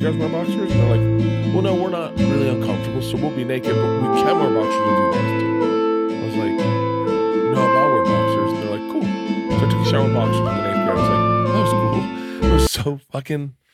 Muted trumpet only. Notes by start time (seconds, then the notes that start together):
3.65 A4
4.01 G4
4.38 A4
4.61 C5
5.12 B4
5.62 A4
6.59 B4
7.06 A4
7.56 C5
8.05 C5
9.49 B4
9.86 A4
10.22 C5
10.46 E5
10.89 C5
10.95 D5
11.45 C5
12.41 A4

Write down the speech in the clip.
guys wearing boxers?" And they're like, "Well, no, we're not really uncomfortable, so we'll be naked, but we can wear boxers if you want us to." I was like, "No, but I'll wear boxers." And they're like, "Cool." So I took a shower in boxers. I'm in eighth grade. I was like, "That was cool. That was so fucking